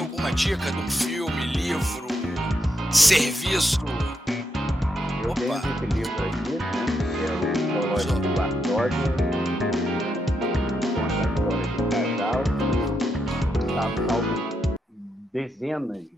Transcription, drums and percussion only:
0.18 closed hi-hat
0.32 kick, closed hi-hat
0.45 kick, closed hi-hat
0.59 closed hi-hat
0.72 closed hi-hat
0.87 closed hi-hat
1.00 snare, closed hi-hat
1.27 closed hi-hat
1.42 closed hi-hat
1.54 kick, closed hi-hat
1.69 closed hi-hat
1.82 kick, closed hi-hat
1.96 closed hi-hat
2.08 snare, closed hi-hat
2.36 closed hi-hat
2.51 kick, closed hi-hat
2.64 kick, closed hi-hat
2.78 closed hi-hat
2.91 closed hi-hat
3.06 closed hi-hat
3.19 snare, closed hi-hat
3.46 closed hi-hat
3.61 closed hi-hat
3.73 kick, closed hi-hat
3.87 closed hi-hat
4.00 kick, closed hi-hat
4.15 closed hi-hat
4.27 snare, closed hi-hat
4.55 closed hi-hat
4.69 kick, closed hi-hat
4.82 kick, closed hi-hat
4.96 closed hi-hat
5.09 closed hi-hat
5.24 closed hi-hat
5.36 snare, closed hi-hat
5.63 closed hi-hat
5.78 closed hi-hat
5.91 kick, snare, closed hi-hat
6.05 snare, closed hi-hat
6.18 closed hi-hat
6.32 snare, closed hi-hat
6.45 snare, closed hi-hat
6.60 closed hi-hat
6.73 snare, closed hi-hat
6.87 snare, closed hi-hat
7.00 kick, closed hi-hat, crash
7.14 closed hi-hat
7.27 closed hi-hat
7.42 closed hi-hat
7.55 snare, closed hi-hat
7.82 closed hi-hat
7.97 closed hi-hat
8.09 kick, closed hi-hat
8.24 closed hi-hat
8.36 kick, closed hi-hat
8.51 closed hi-hat
8.64 snare, closed hi-hat
8.91 open hi-hat
9.05 kick, closed hi-hat
9.18 kick, closed hi-hat
9.33 closed hi-hat
9.46 closed hi-hat
9.60 closed hi-hat
9.73 snare, closed hi-hat
10.00 closed hi-hat
10.15 closed hi-hat
10.28 kick, closed hi-hat
10.42 closed hi-hat
10.55 kick, closed hi-hat
10.69 closed hi-hat
10.82 snare, closed hi-hat
11.09 open hi-hat
11.24 kick, closed hi-hat
11.37 kick, closed hi-hat
11.51 closed hi-hat
11.64 closed hi-hat
11.78 closed hi-hat
11.91 snare, closed hi-hat
12.18 closed hi-hat
12.33 closed hi-hat
12.46 kick, closed hi-hat
12.60 closed hi-hat
12.73 kick, closed hi-hat
12.87 closed hi-hat
13.00 snare, closed hi-hat
13.28 open hi-hat
13.42 kick, closed hi-hat
13.55 kick, closed hi-hat
13.69 closed hi-hat
13.82 closed hi-hat
13.97 closed hi-hat
14.09 snare, closed hi-hat
14.36 closed hi-hat
14.51 closed hi-hat
14.64 kick, closed hi-hat

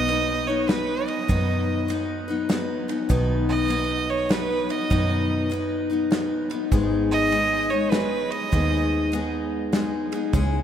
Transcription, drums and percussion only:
0.09 ride
0.69 snare, ride
1.08 ride
1.29 kick, ride
1.90 ride
2.50 snare, ride
2.89 ride
3.10 kick, ride
3.70 ride
4.30 snare, ride
4.70 ride
4.91 kick, ride
5.52 ride
6.12 snare, ride
6.51 ride
6.72 kick, ride
7.32 ride
7.92 snare, ride
8.32 ride
8.53 kick, ride
9.13 ride
9.73 snare, ride
10.12 ride
10.33 kick, ride

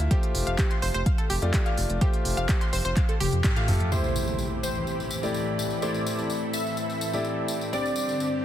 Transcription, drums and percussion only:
0.11 kick, closed hi-hat
0.23 closed hi-hat
0.35 open hi-hat
0.47 closed hi-hat
0.58 kick, clap, closed hi-hat
0.71 closed hi-hat
0.82 open hi-hat
0.94 closed hi-hat
1.06 kick, closed hi-hat
1.18 closed hi-hat
1.30 open hi-hat
1.42 closed hi-hat
1.54 kick, clap, closed hi-hat
1.66 closed hi-hat
1.78 open hi-hat
1.90 closed hi-hat
2.01 kick, closed hi-hat
2.13 closed hi-hat
2.25 open hi-hat
2.37 closed hi-hat
2.49 kick, clap, closed hi-hat
2.61 closed hi-hat
2.73 open hi-hat
2.85 closed hi-hat
2.97 kick, clap, closed hi-hat
3.09 closed hi-hat
3.20 open hi-hat, high tom
3.33 closed hi-hat
3.44 kick, clap, closed hi-hat, mid tom
3.56 closed hi-hat, mid tom
3.68 mid tom, open hi-hat
3.80 closed hi-hat, mid tom
3.92 tambourine
4.04 tambourine
4.16 tambourine
4.27 tambourine
4.39 tambourine
4.63 tambourine
4.75 tambourine
4.87 tambourine
5.00 tambourine
5.11 tambourine
5.23 tambourine
5.34 tambourine
5.59 tambourine
5.70 tambourine
5.82 tambourine
5.94 tambourine
6.06 tambourine
6.18 tambourine
6.30 tambourine
6.53 tambourine
6.66 tambourine
6.77 tambourine
6.90 tambourine
7.01 tambourine
7.13 tambourine
7.25 tambourine
7.48 tambourine
7.61 tambourine
7.73 tambourine
7.86 tambourine
7.96 tambourine
8.09 tambourine
8.20 tambourine

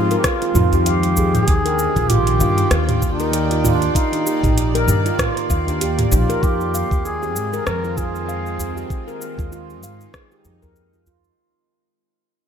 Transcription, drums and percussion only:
0.11 closed hi-hat, shaker
0.24 kick, cross-stick, closed hi-hat, shaker
0.42 closed hi-hat, shaker
0.55 mid tom, shaker
0.72 closed hi-hat, udu, shaker
0.86 closed hi-hat, shaker
1.03 closed hi-hat, shaker
1.17 udu, shaker
1.35 closed hi-hat, mid tom, shaker
1.48 kick, closed hi-hat, shaker
1.66 closed hi-hat, shaker
1.79 shaker
1.96 kick, closed hi-hat, udu, shaker
2.10 closed hi-hat, mid tom, shaker
2.27 closed hi-hat, shaker
2.40 shaker
2.58 closed hi-hat, shaker
2.71 cross-stick, closed hi-hat, shaker
2.89 closed hi-hat, mid tom, shaker
3.02 kick, shaker
3.20 closed hi-hat, shaker
3.33 closed hi-hat, shaker
3.51 closed hi-hat, shaker
3.64 mid tom, udu, shaker
3.82 closed hi-hat, shaker
3.95 kick, closed hi-hat, shaker
4.13 closed hi-hat, shaker
4.27 shaker
4.44 kick, closed hi-hat, mid tom, udu, shaker
4.58 closed hi-hat, shaker
4.75 closed hi-hat, shaker
4.88 shaker
5.06 closed hi-hat, shaker
5.19 kick, cross-stick, closed hi-hat, mid tom, shaker
5.37 closed hi-hat, shaker
5.50 kick, shaker
5.67 closed hi-hat, udu, shaker
5.81 closed hi-hat, shaker
5.99 closed hi-hat, mid tom, shaker
6.12 udu, shaker
6.30 closed hi-hat, shaker
6.43 kick, shaker
6.61 shaker
6.74 shaker
6.91 kick, udu, shaker
7.05 shaker
7.23 shaker
7.36 shaker
7.53 shaker
7.67 cross-stick, shaker
7.84 shaker
7.98 kick, shaker
8.15 shaker
8.29 shaker
8.46 shaker
8.59 udu, shaker
8.77 shaker
8.90 kick, shaker
9.08 shaker
9.21 shaker
9.38 kick, udu, shaker
9.52 shaker
9.70 shaker
9.83 shaker
10.01 shaker
10.14 kick, cross-stick, shaker
10.31 shaker
10.45 shaker
10.62 udu, shaker
10.76 shaker
10.93 shaker
11.06 udu, shaker
11.24 shaker

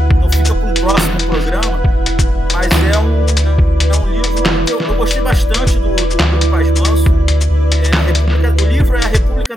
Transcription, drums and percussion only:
0.11 kick
0.32 closed hi-hat
0.45 shaker
0.76 closed hi-hat
0.89 shaker
0.98 snare, clap
1.19 closed hi-hat
1.32 snare
1.63 closed hi-hat
1.84 kick
2.06 closed hi-hat
2.19 kick, shaker
2.50 closed hi-hat
2.62 shaker
2.72 snare, clap
2.93 closed hi-hat
3.28 shaker
3.37 closed hi-hat, shaker
3.58 kick
3.80 closed hi-hat
3.93 shaker
4.24 closed hi-hat
4.36 shaker
4.46 snare, clap
4.67 closed hi-hat
4.80 snare
5.11 closed hi-hat
5.32 kick
5.54 closed hi-hat
5.67 kick, shaker
5.98 closed hi-hat
6.10 shaker
6.20 snare, clap
6.41 closed hi-hat
6.76 shaker
6.85 closed hi-hat, shaker
7.06 kick
7.28 closed hi-hat
7.41 shaker
7.72 closed hi-hat
7.84 shaker
7.93 snare, clap
8.15 closed hi-hat
8.28 snare
8.59 closed hi-hat
8.80 kick
9.02 closed hi-hat
9.15 kick, shaker

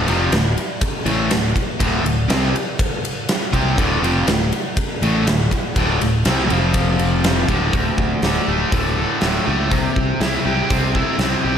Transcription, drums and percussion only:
0.08 snare, ride
0.32 snare, ride
0.58 ride
0.81 kick, ride
1.06 ride
1.31 snare, ride
1.56 kick, ride
1.80 kick, ride
2.06 ride
2.30 snare, ride
2.56 ride
2.79 kick, ride
3.05 ride
3.29 snare, ride
3.53 kick, ride
3.78 kick, ride
4.04 ride
4.28 snare, ride
4.52 ride
4.77 kick, ride
5.03 ride
5.27 snare, ride
5.51 kick, ride
5.76 kick, ride
6.01 snare, ride
6.25 snare, ride
6.50 ride
6.74 kick, ride
6.99 ride
7.24 snare, ride
7.49 kick, ride
7.73 kick, open hi-hat
7.98 kick
8.23 snare, open hi-hat
8.72 kick, open hi-hat
9.21 snare, open hi-hat
9.71 kick, open hi-hat
9.96 kick
10.21 snare, open hi-hat
10.70 kick, open hi-hat
10.95 kick
11.19 snare, open hi-hat

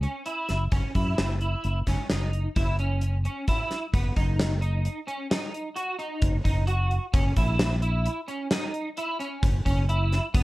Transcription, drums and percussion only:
0.03 closed hi-hat
0.26 closed hi-hat
0.49 snare, closed hi-hat
0.72 kick, closed hi-hat
0.95 kick, closed hi-hat
1.18 snare, closed hi-hat
1.41 closed hi-hat
1.64 closed hi-hat
1.87 kick, snare, closed hi-hat
2.10 snare, closed hi-hat
2.33 closed hi-hat
2.56 kick, closed hi-hat
2.79 closed hi-hat
3.01 closed hi-hat
3.25 closed hi-hat
3.48 kick, closed hi-hat
3.71 snare, closed hi-hat
3.94 kick, closed hi-hat
4.16 kick, closed hi-hat
4.39 snare, closed hi-hat
4.62 closed hi-hat
4.85 closed hi-hat
5.08 closed hi-hat
5.31 snare, closed hi-hat
5.54 closed hi-hat
5.76 closed hi-hat
5.99 closed hi-hat
6.22 kick, closed hi-hat
6.45 kick, closed hi-hat
6.67 closed hi-hat
6.91 closed hi-hat
7.14 kick, closed hi-hat
7.36 kick, closed hi-hat
7.59 snare, closed hi-hat
7.82 closed hi-hat
8.05 closed hi-hat
8.28 closed hi-hat
8.51 snare, closed hi-hat
8.74 closed hi-hat
8.97 closed hi-hat
9.20 closed hi-hat
9.43 kick, closed hi-hat
9.66 kick, closed hi-hat
9.89 closed hi-hat
10.12 snare, closed hi-hat
10.34 kick, closed hi-hat

